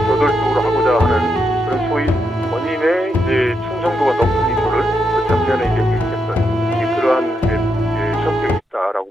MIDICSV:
0, 0, Header, 1, 6, 480
1, 0, Start_track
1, 0, Tempo, 713946
1, 674, Time_signature, 6, 3, 24, 8
1, 5789, End_track
2, 0, Start_track
2, 0, Title_t, "Santur"
2, 0, Program_c, 0, 15
2, 0, Note_on_c, 0, 64, 69
2, 0, Note_on_c, 0, 66, 63
2, 0, Note_on_c, 0, 69, 78
2, 182, Note_on_c, 0, 68, 75
2, 223, Note_off_c, 0, 69, 0
2, 421, Note_on_c, 0, 69, 77
2, 461, Note_off_c, 0, 68, 0
2, 613, Note_off_c, 0, 69, 0
2, 616, Note_on_c, 0, 69, 57
2, 658, Note_on_c, 0, 68, 80
2, 698, Note_off_c, 0, 69, 0
2, 894, Note_off_c, 0, 66, 0
2, 897, Note_on_c, 0, 66, 69
2, 1141, Note_off_c, 0, 64, 0
2, 1144, Note_on_c, 0, 64, 65
2, 1384, Note_off_c, 0, 64, 0
2, 1386, Note_on_c, 0, 64, 66
2, 2106, Note_off_c, 0, 64, 0
2, 2109, Note_on_c, 0, 64, 70
2, 2595, Note_off_c, 0, 68, 0
2, 2597, Note_on_c, 0, 68, 73
2, 2834, Note_on_c, 0, 69, 72
2, 2874, Note_off_c, 0, 68, 0
2, 2884, Note_on_c, 0, 71, 61
2, 2925, Note_off_c, 0, 69, 0
2, 2928, Note_on_c, 0, 69, 74
2, 3081, Note_off_c, 0, 66, 0
2, 3172, Note_on_c, 0, 68, 67
2, 3213, Note_off_c, 0, 69, 0
2, 3271, Note_off_c, 0, 71, 0
2, 3273, Note_on_c, 0, 71, 52
2, 3322, Note_on_c, 0, 69, 74
2, 3363, Note_off_c, 0, 68, 0
2, 3562, Note_on_c, 0, 68, 78
2, 3602, Note_off_c, 0, 69, 0
2, 3800, Note_on_c, 0, 66, 71
2, 3893, Note_off_c, 0, 66, 0
2, 3896, Note_on_c, 0, 66, 73
2, 4279, Note_off_c, 0, 64, 0
2, 4282, Note_on_c, 0, 64, 65
2, 4706, Note_off_c, 0, 68, 0
2, 4709, Note_on_c, 0, 68, 50
2, 4750, Note_off_c, 0, 66, 0
2, 4752, Note_on_c, 0, 66, 73
2, 4986, Note_off_c, 0, 64, 0
2, 4989, Note_on_c, 0, 64, 71
2, 5108, Note_off_c, 0, 71, 0
2, 5191, Note_on_c, 0, 62, 46
2, 5235, Note_off_c, 0, 64, 0
2, 5238, Note_on_c, 0, 64, 64
2, 5478, Note_off_c, 0, 68, 0
2, 5480, Note_on_c, 0, 68, 72
2, 5720, Note_on_c, 0, 69, 74
2, 5761, Note_off_c, 0, 68, 0
2, 5766, Note_on_c, 0, 71, 62
2, 5789, Note_off_c, 0, 62, 0
2, 5789, Note_off_c, 0, 64, 0
2, 5789, Note_off_c, 0, 66, 0
2, 5789, Note_off_c, 0, 69, 0
2, 5789, Note_off_c, 0, 71, 0
2, 5789, End_track
3, 0, Start_track
3, 0, Title_t, "Kamancheh"
3, 0, Program_c, 1, 110
3, 0, Note_on_c, 1, 69, 94
3, 186, Note_on_c, 1, 68, 91
3, 196, Note_off_c, 1, 69, 0
3, 421, Note_on_c, 1, 69, 94
3, 431, Note_off_c, 1, 68, 0
3, 662, Note_off_c, 1, 69, 0
3, 666, Note_on_c, 1, 68, 90
3, 909, Note_on_c, 1, 66, 83
3, 919, Note_off_c, 1, 68, 0
3, 1153, Note_on_c, 1, 64, 78
3, 1163, Note_off_c, 1, 66, 0
3, 1394, Note_off_c, 1, 64, 0
3, 1397, Note_on_c, 1, 64, 86
3, 2088, Note_off_c, 1, 64, 0
3, 2106, Note_on_c, 1, 64, 78
3, 2333, Note_off_c, 1, 64, 0
3, 2355, Note_on_c, 1, 64, 77
3, 2591, Note_on_c, 1, 68, 87
3, 2601, Note_off_c, 1, 64, 0
3, 2829, Note_on_c, 1, 69, 91
3, 2839, Note_off_c, 1, 68, 0
3, 3070, Note_on_c, 1, 68, 79
3, 3080, Note_off_c, 1, 69, 0
3, 3129, Note_on_c, 1, 66, 68
3, 3139, Note_off_c, 1, 68, 0
3, 3159, Note_on_c, 1, 68, 87
3, 3169, Note_off_c, 1, 66, 0
3, 3312, Note_on_c, 1, 69, 95
3, 3322, Note_off_c, 1, 68, 0
3, 3544, Note_off_c, 1, 69, 0
3, 3548, Note_on_c, 1, 68, 86
3, 3781, Note_on_c, 1, 66, 75
3, 3792, Note_off_c, 1, 68, 0
3, 3840, Note_on_c, 1, 64, 70
3, 3850, Note_off_c, 1, 66, 0
3, 3878, Note_on_c, 1, 66, 80
3, 3888, Note_off_c, 1, 64, 0
3, 4028, Note_off_c, 1, 66, 0
3, 4035, Note_on_c, 1, 64, 76
3, 4257, Note_off_c, 1, 64, 0
3, 4270, Note_on_c, 1, 64, 88
3, 4964, Note_off_c, 1, 64, 0
3, 4988, Note_on_c, 1, 64, 78
3, 5213, Note_off_c, 1, 64, 0
3, 5231, Note_on_c, 1, 64, 76
3, 5468, Note_on_c, 1, 68, 80
3, 5478, Note_off_c, 1, 64, 0
3, 5713, Note_on_c, 1, 69, 88
3, 5723, Note_off_c, 1, 68, 0
3, 5789, Note_off_c, 1, 69, 0
3, 5789, End_track
4, 0, Start_track
4, 0, Title_t, "Upright bass"
4, 0, Program_c, 2, 32
4, 0, Note_on_c, 2, 33, 81
4, 569, Note_off_c, 2, 33, 0
4, 670, Note_on_c, 2, 40, 95
4, 877, Note_off_c, 2, 40, 0
4, 916, Note_on_c, 2, 33, 83
4, 1121, Note_off_c, 2, 33, 0
4, 1160, Note_on_c, 2, 33, 78
4, 1363, Note_off_c, 2, 33, 0
4, 1398, Note_on_c, 2, 45, 81
4, 1602, Note_off_c, 2, 45, 0
4, 2118, Note_on_c, 2, 33, 79
4, 2733, Note_off_c, 2, 33, 0
4, 2838, Note_on_c, 2, 33, 79
4, 3453, Note_off_c, 2, 33, 0
4, 3558, Note_on_c, 2, 40, 91
4, 3761, Note_off_c, 2, 40, 0
4, 3794, Note_on_c, 2, 33, 86
4, 3999, Note_off_c, 2, 33, 0
4, 4039, Note_on_c, 2, 33, 82
4, 4242, Note_off_c, 2, 33, 0
4, 4277, Note_on_c, 2, 45, 84
4, 4480, Note_off_c, 2, 45, 0
4, 4992, Note_on_c, 2, 33, 92
4, 5608, Note_off_c, 2, 33, 0
4, 5714, Note_on_c, 2, 33, 83
4, 5789, Note_off_c, 2, 33, 0
4, 5789, End_track
5, 0, Start_track
5, 0, Title_t, "Frame drum"
5, 195, Note_on_c, 9, 64, 63
5, 263, Note_off_c, 9, 64, 0
5, 675, Note_on_c, 9, 64, 87
5, 743, Note_off_c, 9, 64, 0
5, 1161, Note_on_c, 9, 64, 59
5, 1228, Note_off_c, 9, 64, 0
5, 1399, Note_on_c, 9, 64, 85
5, 1466, Note_off_c, 9, 64, 0
5, 1636, Note_on_c, 9, 64, 60
5, 1703, Note_off_c, 9, 64, 0
5, 2115, Note_on_c, 9, 64, 86
5, 2183, Note_off_c, 9, 64, 0
5, 2594, Note_on_c, 9, 64, 57
5, 2662, Note_off_c, 9, 64, 0
5, 2837, Note_on_c, 9, 64, 82
5, 2904, Note_off_c, 9, 64, 0
5, 3076, Note_on_c, 9, 64, 61
5, 3143, Note_off_c, 9, 64, 0
5, 3557, Note_on_c, 9, 64, 83
5, 3624, Note_off_c, 9, 64, 0
5, 4039, Note_on_c, 9, 64, 62
5, 4107, Note_off_c, 9, 64, 0
5, 4277, Note_on_c, 9, 64, 82
5, 4345, Note_off_c, 9, 64, 0
5, 4521, Note_on_c, 9, 64, 63
5, 4588, Note_off_c, 9, 64, 0
5, 4996, Note_on_c, 9, 64, 93
5, 5063, Note_off_c, 9, 64, 0
5, 5471, Note_on_c, 9, 64, 61
5, 5538, Note_off_c, 9, 64, 0
5, 5711, Note_on_c, 9, 64, 88
5, 5779, Note_off_c, 9, 64, 0
5, 5789, End_track
6, 0, Start_track
6, 0, Title_t, "Tombak"
6, 191, Note_on_c, 9, 63, 62
6, 258, Note_off_c, 9, 63, 0
6, 426, Note_on_c, 9, 62, 21
6, 494, Note_off_c, 9, 62, 0
6, 667, Note_on_c, 9, 64, 82
6, 735, Note_off_c, 9, 64, 0
6, 909, Note_on_c, 9, 62, 22
6, 976, Note_off_c, 9, 62, 0
6, 1148, Note_on_c, 9, 63, 62
6, 1215, Note_off_c, 9, 63, 0
6, 1392, Note_on_c, 9, 64, 93
6, 1460, Note_off_c, 9, 64, 0
6, 1631, Note_on_c, 9, 63, 61
6, 1698, Note_off_c, 9, 63, 0
6, 1872, Note_on_c, 9, 62, 25
6, 1939, Note_off_c, 9, 62, 0
6, 2112, Note_on_c, 9, 64, 92
6, 2179, Note_off_c, 9, 64, 0
6, 2595, Note_on_c, 9, 63, 69
6, 2662, Note_off_c, 9, 63, 0
6, 2836, Note_on_c, 9, 64, 89
6, 2903, Note_off_c, 9, 64, 0
6, 3075, Note_on_c, 9, 63, 65
6, 3142, Note_off_c, 9, 63, 0
6, 3318, Note_on_c, 9, 62, 24
6, 3385, Note_off_c, 9, 62, 0
6, 3558, Note_on_c, 9, 64, 86
6, 3625, Note_off_c, 9, 64, 0
6, 4036, Note_on_c, 9, 63, 74
6, 4104, Note_off_c, 9, 63, 0
6, 4277, Note_on_c, 9, 64, 82
6, 4344, Note_off_c, 9, 64, 0
6, 4515, Note_on_c, 9, 63, 68
6, 4582, Note_off_c, 9, 63, 0
6, 4755, Note_on_c, 9, 62, 21
6, 4822, Note_off_c, 9, 62, 0
6, 4995, Note_on_c, 9, 64, 75
6, 5063, Note_off_c, 9, 64, 0
6, 5477, Note_on_c, 9, 63, 69
6, 5544, Note_off_c, 9, 63, 0
6, 5711, Note_on_c, 9, 64, 86
6, 5779, Note_off_c, 9, 64, 0
6, 5789, End_track
0, 0, End_of_file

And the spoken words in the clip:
저돌적으로 하고자 하는 그런 소위 본인의 이제 충성도가 높은 인물을 또 전면에 이제 배치했던 이제 그러한 이제 이제 성격이 있다라고